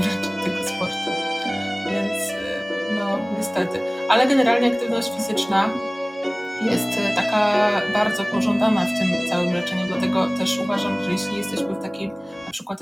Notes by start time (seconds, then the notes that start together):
Already playing: G2 B4
0.23 E4 B4
0.67 G5
1.07 E4 B4
1.45 G2 F#5
1.85 E4 B4 E5
2.29 D5
2.70 E4 B4
3.12 F#2 C#5
3.56 C#4 F#4 B4
4.47 C#4 F#4 B4
4.90 F#2
5.35 C#4 F#4 A#4 C#5
6.24 C#4 F#4 A#4 F#5
6.68 B1 E5
7.53 F#4 B4 D5
8.32 G1 E5
9.13 E4 B4
9.53 D5
9.93 G1 C#5
10.73 G2 B4
11.57 C#4 E4 B4
12.32 C#5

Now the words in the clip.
wręcz od tego sportu. Więc e, no niestety. Ale generalnie aktywność fizyczna jest e, taka bardzo pożądana w tym całym leczeniu, dlatego też uważam, że jeśli jesteśmy w takim na przykład